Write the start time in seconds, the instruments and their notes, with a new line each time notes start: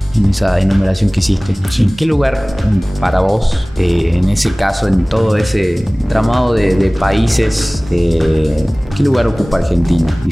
Already playing: fm bass G1, ambient pad D4 G4 A5
0.01 open hi-hat
0.14 closed hi-hat, shaker
0.24 wobble bass G1, ambient pad G5, kick, shaker
0.38 closed hi-hat, shaker
0.48 fm bass G1, open hi-hat
0.61 closed hi-hat, shaker
0.71 fm bass G1, kick, snare, shaker
0.84 cross-stick, shaker
0.95 open hi-hat
1.08 closed hi-hat, shaker
1.18 wobble bass F1, kick, shaker
1.31 shaker
1.41 fm bass G2, cross-stick, snare, open hi-hat
1.55 closed hi-hat, shaker
1.65 kick, snare, shaker
1.78 closed hi-hat, shaker
1.88 open hi-hat
2.02 closed hi-hat, shaker
2.12 kick, shaker
2.25 wobble bass G1, closed hi-hat, shaker
2.35 cross-stick, open hi-hat
2.48 closed hi-hat, shaker
2.59 fm bass G1, kick, snare, shaker
2.72 cross-stick, shaker
2.82 wobble bass G1, open hi-hat
2.95 closed hi-hat, shaker
3.05 kick, snare, shaker
3.19 shaker
3.29 open hi-hat
3.42 fm bass G1, kick, closed hi-hat, shaker
3.52 kick, snare, shaker
3.66 closed hi-hat, shaker
3.76 wobble bass G1, open hi-hat
3.89 closed hi-hat, shaker
3.99 wobble bass G1, ambient pad D5, kick, shaker
4.13 closed hi-hat, shaker
4.23 fm bass G1, open hi-hat
4.36 closed hi-hat, shaker
4.46 fm bass G1, kick, snare, shaker
4.59 cross-stick, shaker
4.70 open hi-hat
4.83 closed hi-hat, shaker
4.93 wobble bass F1, kick, shaker
5.06 shaker
5.16 fm bass G2, cross-stick, snare, open hi-hat
5.30 closed hi-hat, shaker
5.40 kick, snare, shaker
5.53 closed hi-hat, shaker
5.63 open hi-hat
5.77 closed hi-hat, shaker
5.87 kick, shaker
6.00 wobble bass G1, closed hi-hat, shaker
6.10 cross-stick, open hi-hat
6.23 closed hi-hat, shaker
6.34 fm bass G1, kick, snare, shaker
6.47 cross-stick, closed hi-hat, shaker
6.57 wobble bass G1, open hi-hat
6.70 closed hi-hat, shaker
6.80 kick, snare, shaker
6.94 snare, closed hi-hat, shaker
7.04 wobble bass A#1, open hi-hat
7.12 snare
7.17 kick, closed hi-hat, shaker
7.27 kick, snare, shaker
7.41 snare, closed hi-hat, shaker
7.51 fm bass G1, open hi-hat
7.59 snare
7.64 closed hi-hat, shaker
7.74 wobble bass G1, ambient pad G5, kick, crash, shaker
7.87 closed hi-hat, shaker
7.98 fm bass G1, open hi-hat
8.11 closed hi-hat, shaker
8.21 fm bass G1, kick, snare, shaker
8.34 cross-stick, shaker
8.45 open hi-hat
8.58 closed hi-hat, shaker
8.68 wobble bass F1, kick, shaker
8.81 shaker
8.91 fm bass G2, cross-stick, snare, open hi-hat
9.05 closed hi-hat, shaker
9.15 kick, snare, shaker
9.28 closed hi-hat, shaker
9.38 open hi-hat
9.52 closed hi-hat, shaker
9.62 kick, shaker
9.75 wobble bass G1, closed hi-hat, shaker
9.85 cross-stick, open hi-hat
9.98 closed hi-hat, shaker
10.09 fm bass G1, kick, snare, shaker
10.22 cross-stick, shaker